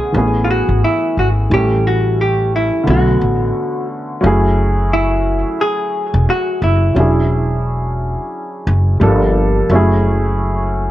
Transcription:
Already playing: upright piano D3 A3 B3 C#4 F#4, hollow-body jazz guitar G#4
0.12 upright bass A1, upright piano E3 A3 B3
0.17 upright piano C#4 G#4
0.44 hollow-body jazz guitar F4
0.51 hollow-body jazz guitar F#4
0.69 upright bass G#1
0.84 hollow-body jazz guitar E4
1.17 upright bass G#1, hollow-body jazz guitar F#4
1.50 upright bass A1, upright piano E3 G3 A3, hollow-body jazz guitar G4
1.54 upright piano C#4 A4
1.87 hollow-body jazz guitar F#4
2.21 hollow-body jazz guitar G4
2.56 hollow-body jazz guitar E4
2.83 upright bass B1, upright piano D3 A3 B3
2.88 upright piano C#4 F#4, hollow-body jazz guitar F#4
3.21 upright bass A1
4.21 upright bass F#1, upright piano F#3 A3 C#4
4.25 upright piano E4 G#4
4.93 hollow-body jazz guitar E4
5.61 hollow-body jazz guitar G#4
6.14 upright bass E1
6.30 hollow-body jazz guitar F#4
6.62 upright bass F#1, hollow-body jazz guitar E4
6.95 upright bass E1, upright piano F#3 C#4 D4
6.99 upright piano E4 G#4
8.67 upright bass F#1
9.00 upright bass G1, upright piano F3 G3 A#3 D4 A4
9.70 upright bass F#1, upright piano F#3 A3 C#4
9.74 upright piano E4 G#4

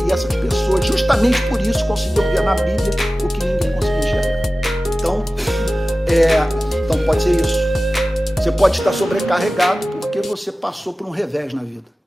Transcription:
Already playing: 808-style bass G#1
0.09 808-style bass D#2, pan flute G#4, grand piano C5, closed hi-hat
0.20 808-style bass G#1
0.30 808-style bass G#1, pan flute A#4, closed hi-hat
0.51 808-style bass G#1, grand piano G#4, pan flute C5, closed hi-hat
0.71 closed hi-hat
0.77 closed hi-hat
0.82 808-style bass G#1, closed hi-hat
0.87 grand piano C5, closed hi-hat
0.92 closed hi-hat
1.13 808-style bass G#1, open hi-hat
1.33 grand piano C5, clap, closed hi-hat
1.54 closed hi-hat
1.65 closed hi-hat
1.75 808-style bass G#1, grand piano D#5, closed hi-hat
1.96 open hi-hat
2.06 808-style bass D#2
2.16 808-style bass F1, grand piano A#4, pan flute D#5, closed hi-hat
2.37 grand piano G#4, closed hi-hat
2.47 808-style bass C2
2.58 grand piano C5, closed hi-hat
2.78 808-style bass F1, grand piano A#4, closed hi-hat, open hi-hat
2.85 closed hi-hat
2.92 closed hi-hat
2.99 grand piano G#4, clap, closed hi-hat
3.19 grand piano G#4, closed hi-hat
3.30 closed hi-hat
3.40 grand piano C5, pan flute C5, closed hi-hat
3.61 808-style bass F1, pan flute C#5, closed hi-hat
3.82 808-style bass F1, grand piano G#4, pan flute D#5, closed hi-hat
4.02 closed hi-hat
4.13 808-style bass F1
4.23 grand piano C5, closed hi-hat
4.33 808-style bass D#1
4.44 808-style bass F1, closed hi-hat
4.64 grand piano A#4, clap, closed hi-hat
4.85 grand piano G#4, closed hi-hat
4.92 closed hi-hat
4.99 closed hi-hat
5.06 closed hi-hat
5.27 closed hi-hat
5.47 808-style bass G#1, grand piano A#4, pan flute C5, closed hi-hat
5.68 grand piano G#4, closed hi-hat
5.88 grand piano C5, closed hi-hat
6.09 808-style bass G#1, grand piano A#4, closed hi-hat, open hi-hat
6.16 closed hi-hat
6.23 closed hi-hat
6.30 grand piano G#4, clap, closed hi-hat
6.51 grand piano G#4, closed hi-hat
6.61 closed hi-hat
6.71 808-style bass D#2, pan flute G#4, grand piano C5, closed hi-hat
6.82 808-style bass G#1
6.92 808-style bass G#1, pan flute A#4, closed hi-hat
7.13 808-style bass G#1, grand piano G#4, pan flute C5, closed hi-hat
7.33 closed hi-hat
7.39 closed hi-hat
7.44 808-style bass G#1, closed hi-hat
7.49 grand piano C5, closed hi-hat
7.54 closed hi-hat
7.75 808-style bass G#1, open hi-hat
7.95 grand piano C5, clap, closed hi-hat
8.16 closed hi-hat
8.27 closed hi-hat
8.37 808-style bass G#1, grand piano D#5, closed hi-hat
8.58 open hi-hat
8.68 808-style bass D#2
8.78 grand piano A#4, closed hi-hat, downlifter
8.99 grand piano G#4, closed hi-hat
9.20 grand piano C5, closed hi-hat
9.40 grand piano A#4, open hi-hat
9.61 grand piano G#4, clap, closed hi-hat
9.81 grand piano G#4, closed hi-hat
10.02 grand piano C5, closed hi-hat
10.24 open hi-hat

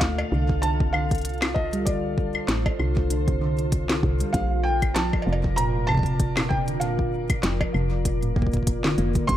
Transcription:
Already playing: fm bass D2, ambient pad F4 A4 F5
0.00 synth pluck A3, felt piano F5, kick, snare, closed hi-hat
0.18 cowbell, claves
0.32 fm bass C2, synth pluck D3
0.49 kick
0.62 synth pluck D3, felt piano A5, closed hi-hat
0.80 synth pluck C3, kick
0.93 synth pluck D3, felt piano F5, claves
1.11 kick, closed hi-hat
1.15 closed hi-hat
1.18 closed hi-hat
1.21 closed hi-hat
1.25 closed hi-hat
1.33 closed hi-hat
1.38 closed hi-hat
1.42 synth pluck D3, snare, closed hi-hat, claves
1.54 synth pluck D3, felt piano D#5, kick
1.73 synth pluck G3, closed hi-hat
1.85 synth pluck D3, ambient pad C5, felt piano D5, kick, closed hi-hat
2.18 kick
2.35 claves
2.48 fm bass A1, synth pluck A3, snare, closed hi-hat
2.66 kick, cowbell, claves
2.79 fm bass C2, synth pluck D3, claves
2.97 kick
3.10 synth pluck D3, closed hi-hat
3.28 synth pluck C3, kick, closed hi-hat
3.41 synth pluck D3
3.59 closed hi-hat
3.72 kick, closed hi-hat
3.89 synth pluck D3, snare, closed hi-hat
4.03 fm bass C2, synth pluck D3, kick
4.20 synth pluck G3, closed hi-hat
4.33 fm bass A#1, synth pluck A#2, ambient pad A#4 D5, felt piano F5, kick, closed hi-hat
4.63 felt piano G5
4.82 kick, closed hi-hat, claves
4.94 synth pluck F3, felt piano A5, snare, closed hi-hat
5.13 kick, cowbell, claves
5.22 cowbell
5.27 fm bass F1, synth pluck C3
5.33 cowbell
5.44 kick
5.56 synth pluck A#2, felt piano A#5, closed hi-hat
5.75 synth pluck A2
5.87 synth pluck C3, felt piano A5, kick, claves
5.92 kick
5.95 kick
5.97 kick
5.99 kick
6.03 kick, closed hi-hat
6.20 kick, closed hi-hat
6.37 synth pluck A#2, snare, closed hi-hat, claves
6.49 synth pluck C3, felt piano G5, kick
6.68 synth pluck D3, closed hi-hat
6.80 synth pluck A#2, felt piano F5, closed hi-hat
6.99 kick
7.30 kick, closed hi-hat, claves
7.43 fm bass F1, synth pluck F3, snare, closed hi-hat
7.61 kick, cowbell, claves
7.74 fm bass F1, synth pluck C3, claves
8.05 synth pluck A#2, kick, closed hi-hat
8.22 synth pluck A2, closed hi-hat
8.36 synth pluck A#3, kick
8.42 kick
8.47 kick
8.53 kick, closed hi-hat
8.57 kick
8.63 kick
8.67 kick, closed hi-hat
8.84 synth pluck D3, snare
8.98 fm bass F1, synth pluck A#3, closed hi-hat
9.15 synth pluck D3, kick, closed hi-hat
9.27 fm bass G1, ambient pad G3 G4 A#4 D5, synth pluck G3, felt piano C6, kick, closed hi-hat

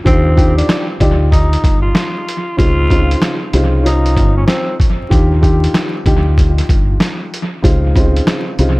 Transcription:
0.04 fingered electric bass D#2, grand piano D#3 D4 F4 G4, tenor saxophone C4, kick, closed hi-hat
0.36 grand piano D#3 D4 F4 G4, kick, closed hi-hat
0.58 tenor saxophone D4, closed hi-hat
0.69 snare, closed hi-hat
1.00 fingered electric bass D2, grand piano D#4 F4 G4 D5, kick, closed hi-hat
1.32 tenor saxophone D#4, kick, closed hi-hat
1.53 closed hi-hat
1.64 fingered electric bass G1, kick, closed hi-hat
1.82 tenor saxophone F4
1.95 snare, closed hi-hat
2.29 closed hi-hat
2.57 fingered electric bass C#2, grand piano C#3 C4 D#4 F4, tenor saxophone F4, kick, closed hi-hat
2.90 grand piano C#3 C4 D#4 F4, kick, closed hi-hat
3.11 closed hi-hat
3.22 snare, closed hi-hat
3.53 fingered electric bass C2, grand piano C#3 C4 D#4 F4, closed hi-hat
3.84 grand piano C4 C#4 D#4 F4, tenor saxophone D#4, closed hi-hat
4.06 closed hi-hat
4.17 fingered electric bass G1, kick, closed hi-hat
4.37 tenor saxophone C#4
4.46 tenor saxophone C4, snare, closed hi-hat
4.80 kick, closed hi-hat
5.09 fingered electric bass D#2, grand piano D#3 D4 F4 G4, kick, closed hi-hat
5.41 grand piano D#3 D4 F4 G4, kick, closed hi-hat
5.64 closed hi-hat
5.74 snare, closed hi-hat
6.05 fingered electric bass D2, grand piano D4 D#4 F4 G4, kick, closed hi-hat
6.38 kick, closed hi-hat
6.58 closed hi-hat
6.69 fingered electric bass G1, kick, closed hi-hat
7.00 snare, closed hi-hat
7.34 closed hi-hat
7.62 fingered electric bass C#2, grand piano C#3 C4 D#4 F4, kick, closed hi-hat
7.95 grand piano C#3 C4 D#4 F4, kick, closed hi-hat
8.16 closed hi-hat
8.27 snare, closed hi-hat
8.59 fingered electric bass C2, grand piano C#3 C4 D#4 F4, closed hi-hat

